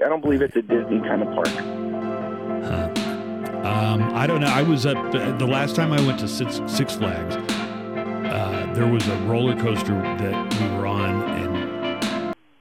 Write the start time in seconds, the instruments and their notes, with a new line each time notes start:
0.69 clean electric guitar A3 F4 G4 E5, analog polysynth A3 F4 G4 C5 E5
0.97 clean electric guitar A3 F4 G4 E5
1.25 clean electric guitar A3 F4 G4 E5
1.45 snare
1.54 clean electric guitar A3 F4 G4 F5
1.92 clean electric guitar A3 F4 G4 E5
2.02 analog polysynth A3 F4 G4 C5 E5
2.20 clean electric guitar A3 F4 G4 E5, analog polysynth A3 F4 G4 C5 E5
2.48 clean electric guitar A3 F4 G4 E5
2.77 clean electric guitar A3 F4 G4 E5
2.96 snare
3.05 clean electric guitar A3 F4 G4 F5
3.43 clean electric guitar A3 F4 G4 E5
3.53 analog polysynth A3 F4 G4 C5 E5
3.71 clean electric guitar A#3 F4 G4 C5, analog polysynth A#3 F4 G4 C5 F5
3.99 clean electric guitar A#3 F4 G4 C5
4.27 clean electric guitar A#3 F4 G4 C5
4.47 snare
4.56 clean electric guitar A#3 F4 G4 D5
4.94 clean electric guitar A#3 F4 G4 C5
5.04 analog polysynth A#3 F4 G4 C5 F5
5.22 analog polysynth A3 D4 F4 C5 E5, clean electric guitar C4 E4 F4 D5
5.50 clean electric guitar C4 E4 F4 D5
5.78 clean electric guitar C4 E4 F4 D5
5.98 snare
6.07 clean electric guitar C4 E4 F4 E5
6.45 clean electric guitar C4 E4 F4 D5
6.54 analog polysynth A3 D4 F4 C5 F5
6.72 ambient pad G3 F4 A4 E5, clean electric guitar A3 F4 G4 E5, analog polysynth A3 F4 G4 C5 E5
7.01 clean electric guitar A3 F4 G4 E5
7.29 clean electric guitar A3 F4 G4 E5
7.49 snare
7.57 clean electric guitar A3 F4 G4 F5
7.95 clean electric guitar A3 F4 G4 E5
8.05 analog polysynth A3 F4 G4 C5 E5
8.23 clean electric guitar A3 F4 G4 E5, analog polysynth A3 F4 G4 C5 E5
8.52 clean electric guitar A3 F4 G4 E5
8.80 clean electric guitar A3 F4 G4 E5
9.00 snare
9.09 clean electric guitar A3 F4 G4 F5
9.46 clean electric guitar A3 F4 G4 E5
9.57 analog polysynth A3 F4 G4 C5 E5
9.75 clean electric guitar A#3 F4 G4 C5, analog polysynth A#3 F4 G4 C5 F5, ambient pad C4 A#4 F5
10.03 clean electric guitar A#3 F4 G4 C5
10.31 clean electric guitar A#3 F4 G4 C5
10.51 snare
10.60 clean electric guitar A#3 F4 G4 D5
10.97 clean electric guitar A#3 F4 G4 C5
11.07 analog polysynth A#3 F4 G4 C5 F5
11.26 ambient pad F3 D4 C5 E5, analog polysynth A3 D4 F4 C5 E5, clean electric guitar C4 E4 F4 D5
11.54 clean electric guitar C4 E4 F4 D5
11.82 clean electric guitar C4 E4 F4 D5
12.02 snare, swell
12.11 clean electric guitar C4 E4 F4 E5